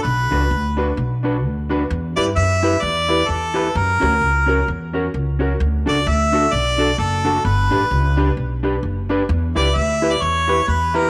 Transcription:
X:1
M:4/4
L:1/16
Q:"Swing" 1/4=130
K:Edor
V:1 name="Harmonica"
B8 z8 | z2 d2 e4 d4 A4 | ^A8 z8 | z2 d2 e4 d4 A4 |
B8 z8 | z2 d2 e3 d c4 B2 ^A2 |]
V:2 name="Upright piano"
z2 [DFB]2 z2 [DFB]2 z2 [DFB]2 [FB]2 [DFB]2 | z2 [EGB]2 z2 [EGB]2 z2 [EGB]2 z2 [EGB]2 | z2 [CF^A]2 z2 [CFA]2 z2 [CFA]2 [FA]2 [CFA]2 | z2 [DFA]2 [FA]2 [DFA]2 z2 [DFA]2 z2 [DFA]2 |
z2 [DGB]2 z2 [DGB]2 z2 [DGB]2 [GB]2 [DGB]2 | z2 [EGB]2 [GB]2 [EGB]2 z2 [EGB]2 z2 [EGB]2 |]
V:3 name="Clean electric guitar"
z2 [DFB]2 z2 [DFB]2 z2 [DFB]2 z2 [DFB]2 | z2 [EGB]2 z2 [EGB]2 z2 [EGB]2 z2 [EGB]2 | z2 [CF^A]2 z2 [CFA]2 z2 [CFA]2 z2 [CFA]2 | z2 [DFA]2 z2 [DFA]2 z2 [DFA]2 z2 [DFA]2 |
z2 [DGB]2 z2 [DGB]2 z2 [DGB]2 z2 [DGB]2 | z2 [EGB]2 z2 [EGB]2 z2 [EGB]2 z2 [EGB]2 |]
V:4 name="Upright bass" clef=bass
B,,,2 C,,2 D,,4 B,,,4 D,,4 | E,,2 G,,2 F,,4 E,,4 E,,4 | F,,2 D,,2 C,,4 E,,4 C,,4 | D,,2 C,,2 D,,4 B,,,4 F,,,4 |
G,,,2 A,,,2 C,,4 B,,,4 F,,,4 | E,,2 C,,2 D,,4 E,,4 E,,4 |]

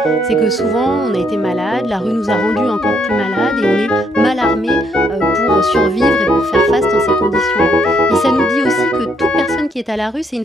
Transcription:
X:1
M:2/4
L:1/16
Q:1/4=113
K:B
V:1 name="Flute"
f4 e4 | d6 z2 | [K:G#m] g2 g2 g2 g2 | =g2 g2 ^g2 g2 |
g2 g2 g2 g2 | g2 g2 g2 g2 | [K:B] a a a a b b b z | g g g g a a a z |
f f f f g g g z |]
V:2 name="Oboe"
f2 f2 e2 e2 | d2 d2 d2 d2 | [K:G#m] B2 d2 c2 B2 | A2 =G2 ^G2 c2 |
e2 g2 f2 e2 | d2 ^B2 c2 d2 | [K:B] c2 e2 d2 B2 | c2 e2 d2 c2 |
B2 d2 c2 B2 |]
V:3 name="Clarinet"
B2 A2 G2 F2 | D4 z4 | [K:G#m] D2 D2 D2 D2 | D2 D2 D2 D2 |
E2 E2 E2 E2 | F2 F2 E2 E2 | [K:B] F F F F F F F z | E E E E E E E z |
D D D D E E E z |]
V:4 name="French horn"
B,2 B,2 A,2 A,2 | B,2 B,2 C2 D2 | [K:G#m] D4 B,4 | C4 D4 |
E4 G4 | F4 E4 | [K:B] G4 F4 | G4 A4 |
F2 z2 E4 |]
V:5 name="Bassoon" clef=bass
D,2 D,2 F,,2 F,,2 | B,,2 B,,2 B,,2 B,,2 | [K:G#m] G,,2 G,,2 G,,2 G,,2 | A,,2 A,,2 G,,2 G,,2 |
C,,2 C,,2 C,,2 C,,2 | D,,2 D,,2 C,,2 C,,2 | [K:B] C,, C,, C,, C,, D,, D,, D,, z | E,, E,, E,, E,, F,, F,, F,, z |
B,, B,, B,, B,, E,, E,, E,, z |]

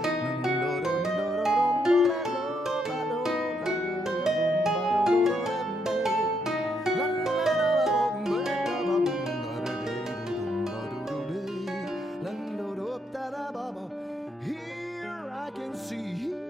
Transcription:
X:1
M:4/4
L:1/8
Q:1/4=150
K:Ebdor
V:1 name="Cuban tres"
E2 G2 c e2 A- | A F ^c =A2 =c A2 | E2 G2 c e2 A- | A F ^c =A2 =c A2 |
E2 G2 c e2 A | z F D F2 C E2 | E B E F2 E2 d- | d F D F2 C E2 |
E B E F2 E2 c |]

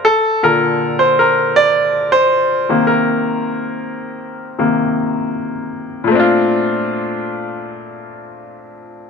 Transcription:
X:1
M:4/4
L:1/16
Q:1/4=79
K:Bb
V:1 name="Grand piano"
A2 B3 c B2 d3 c4 B- | B12 z4 | [B,,A,CDF]16 |]
V:2 name="Grand piano" clef=bass
z2 [B,,D,A]12 [C,E,B,]2 | z8 [C,E,B,]2 z6 | z16 |]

